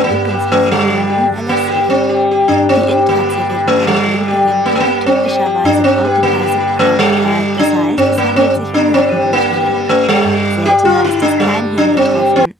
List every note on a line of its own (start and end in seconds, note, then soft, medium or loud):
0.00 0.70 D3 medium
0.00 1.29 G3 medium
0.00 0.51 A#3 medium
0.09 2.48 G2 medium
0.30 0.48 G4 soft
0.52 0.69 A3 medium
0.71 3.07 D3 medium
0.71 1.26 G3 medium
0.90 1.08 G4 soft
1.10 1.28 G4 soft
1.29 1.88 G3 medium
1.49 1.89 A#3 medium
1.68 1.87 G4 soft
1.88 3.68 G3 medium
1.88 2.27 C4 medium
2.09 2.28 G4 soft
2.31 2.47 G4 soft
2.48 5.63 G2 medium
2.48 2.69 D4 medium
2.48 2.67 G4 soft
2.69 3.08 C4 medium
2.88 3.07 G4 soft
3.07 3.87 D3 medium
3.07 3.70 A#3 medium
3.29 3.47 G4 soft
3.49 3.67 G4 soft
3.68 4.44 G3 medium
3.68 3.87 A3 medium
3.87 6.22 D3 medium
3.87 4.43 G3 medium
4.28 4.46 G4 soft
4.44 5.05 G3 medium
4.48 4.66 G4 soft
4.66 4.73 A#3 medium
4.75 4.81 A3 medium
4.80 5.06 A#3 medium
5.05 6.80 G3 medium
5.05 5.43 C4 medium
5.28 5.45 G4 soft
5.46 5.64 G4 soft
5.64 7.97 G2 medium
5.64 5.84 D4 medium
5.84 6.11 C4 medium
6.05 6.22 G4 soft
6.11 6.22 A#3 medium
6.22 8.55 D3 medium
6.22 6.83 A#3 medium
6.41 6.59 G4 soft
6.60 6.79 G4 soft
6.79 7.38 G3 medium
6.79 6.98 A3 medium
6.99 7.60 G3 medium
7.19 7.38 G4 soft
7.38 9.13 G3 medium
7.59 7.97 D4 medium
7.97 10.24 G2 medium
7.97 8.17 C4 medium
8.18 8.36 A#3 medium
8.36 8.54 C4 medium
8.55 10.82 D3 medium
8.74 8.92 D4 medium
8.94 9.33 C4 medium
9.11 9.68 G3 medium
9.11 9.30 G4 soft
9.33 9.91 A#3 medium
9.52 9.69 G4 soft
9.68 11.40 G3 medium
9.89 10.08 A3 medium
10.09 10.67 G3 medium
10.24 12.45 G2 medium
10.66 10.85 G4 medium
10.83 12.45 D3 medium
10.83 11.02 F4 loud
11.04 11.21 E4 medium
11.22 11.41 D4 medium
11.40 11.96 G3 medium
11.40 11.58 G3 medium
11.78 11.97 D4 medium
11.96 12.45 G3 medium
11.96 12.35 C4 medium
12.15 12.33 G4 soft
12.36 12.45 A#3 medium